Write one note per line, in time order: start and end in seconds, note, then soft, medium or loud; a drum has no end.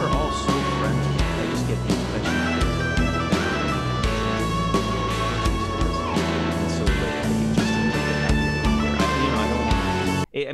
0.00 0.11 E2 medium
0.00 1.17 A3 medium
0.00 1.16 C#4 medium
0.00 1.17 F#4 medium
0.00 0.80 C#5 medium
0.11 1.15 C#2 medium
0.11 0.44 F#2 medium
0.11 0.44 C#3 medium
0.11 kick medium
0.11 open hi-hat soft
0.47 0.81 F#2 medium
0.47 0.81 C#3 medium
0.47 0.82 F#3 loud
0.47 snare loud
0.47 open hi-hat medium
0.83 1.15 F#2 medium
0.83 1.15 C#3 medium
0.83 open hi-hat medium
1.02 snare soft
1.18 1.52 E2 medium
1.18 1.36 E2 medium
1.18 1.52 B2 medium
1.18 1.52 E3 loud
1.18 4.01 G#3 medium
1.18 4.01 E4 medium
1.18 4.01 B4 medium
1.18 kick loud
1.18 open hi-hat medium
1.53 2.21 B1 medium
1.53 1.86 E2 medium
1.53 1.86 B2 medium
1.53 open hi-hat medium
1.88 2.21 E2 medium
1.88 2.21 B2 medium
1.88 snare loud
1.88 open hi-hat medium
1.92 2.23 E2 medium
1.92 2.23 B2 medium
2.23 2.58 E2 medium
2.23 2.59 E2 medium
2.23 2.58 B2 medium
2.23 2.58 E3 medium
2.23 2.43 G5 loud
2.23 open hi-hat medium
2.46 2.62 E5 medium
2.60 2.92 E2 medium
2.60 2.94 E2 medium
2.60 2.93 B2 medium
2.60 2.79 D5 medium
2.60 kick loud
2.60 open hi-hat medium
2.80 2.97 G5 medium
2.97 3.29 E2 medium
2.97 3.30 E2 medium
2.97 3.29 B2 medium
2.97 3.15 E5 medium
2.97 kick medium
2.97 open hi-hat medium
3.20 3.34 D5 medium
3.32 3.65 E2 medium
3.32 3.48 E2 medium
3.32 3.66 B2 medium
3.32 3.66 E3 medium
3.32 snare loud
3.32 open hi-hat medium
3.37 3.52 G5 medium
3.51 3.66 D2 medium
3.51 3.72 E5 medium
3.67 3.83 C#2 medium
3.67 3.99 E2 medium
3.67 3.99 B2 medium
3.67 open hi-hat medium
3.72 4.04 D5 medium
3.85 4.01 B1 medium
4.02 4.36 A1 loud
4.02 4.36 A2 medium
4.02 4.36 E3 medium
4.02 6.83 A3 medium
4.02 4.36 A3 medium
4.02 6.83 E4 medium
4.02 6.83 C#5 medium
4.02 6.12 C#5 loud
4.02 kick loud
4.02 open hi-hat medium
4.39 5.46 A1 medium
4.39 4.70 A2 medium
4.39 4.70 E3 medium
4.39 open hi-hat medium
4.74 5.06 A2 medium
4.74 5.06 E3 medium
4.74 snare loud
4.74 open hi-hat medium
5.08 5.42 A2 medium
5.08 5.42 E3 medium
5.08 5.42 A3 medium
5.08 open hi-hat medium
5.44 5.78 F#1 medium
5.44 5.76 A2 medium
5.44 5.76 E3 medium
5.44 kick loud
5.44 open hi-hat medium
5.78 6.83 E2 medium
5.78 6.11 A2 medium
5.78 6.11 E3 medium
5.78 kick medium
5.78 open hi-hat medium
6.14 6.48 A2 medium
6.14 6.48 E3 medium
6.14 6.48 A3 medium
6.14 snare loud
6.14 open hi-hat medium
6.50 6.82 A2 medium
6.50 6.83 E3 medium
6.50 open hi-hat medium
6.86 7.03 D2 medium
6.86 7.20 D3 medium
6.86 7.20 A3 medium
6.86 7.20 D4 medium
6.86 9.68 F#4 medium
6.86 9.69 D5 medium
6.86 kick loud
6.86 open hi-hat medium
6.91 9.67 A3 medium
7.21 7.89 A1 medium
7.21 7.53 D3 medium
7.21 7.54 A3 medium
7.21 open hi-hat medium
7.57 7.89 D3 medium
7.57 7.89 A3 medium
7.57 8.28 A5 loud
7.57 snare loud
7.57 open hi-hat medium
7.92 8.26 D2 medium
7.92 8.26 D3 medium
7.92 8.26 A3 medium
7.92 8.26 D4 medium
7.92 open hi-hat medium
8.29 8.62 D2 medium
8.29 8.60 D3 medium
8.29 8.60 A3 medium
8.29 8.63 A5 loud
8.29 kick loud
8.29 open hi-hat medium
8.63 9.67 D2 medium
8.63 8.95 D3 medium
8.63 8.96 A3 medium
8.63 8.80 D5 medium
8.63 kick medium
8.63 open hi-hat medium
8.80 8.98 E5 medium
8.99 9.32 D3 medium
8.99 9.32 A3 medium
8.99 9.33 D4 loud
8.99 9.33 C5 loud
8.99 snare loud
8.99 open hi-hat medium
9.34 9.66 D3 medium
9.34 9.66 A3 medium
9.34 10.24 A4 loud
9.34 open hi-hat medium
9.68 10.02 F#2 medium
9.68 10.03 F#2 loud
9.68 10.03 C#3 medium
9.68 10.03 F#3 loud
9.68 10.24 A3 medium
9.68 10.24 F#4 medium
9.68 10.24 C#5 medium
9.68 kick loud
9.68 open hi-hat medium
10.04 10.24 F#2 medium
10.04 10.24 C#3 medium
10.04 open hi-hat medium